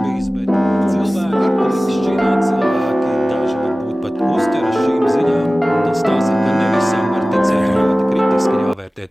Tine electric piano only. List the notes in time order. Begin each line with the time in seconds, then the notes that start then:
Already playing: G3 B3 C4
0.48 G3 A3 B3 E4
1.33 C4 A4
1.58 B3 G4
2.18 A4 F5
2.62 F#3 C4 E4 F#4 D5
4.33 A3 B3 E4 F4
4.76 C4 A4
5.02 B3 G#4
5.20 E3 F3 D4
5.62 A4 F5
6.05 G3 B3 C4 G4 E5
6.73 F4 D5
7.33 B2 G3 A3 E4 C5
7.76 C4 A4
8.19 C4 A4
8.45 B3 G4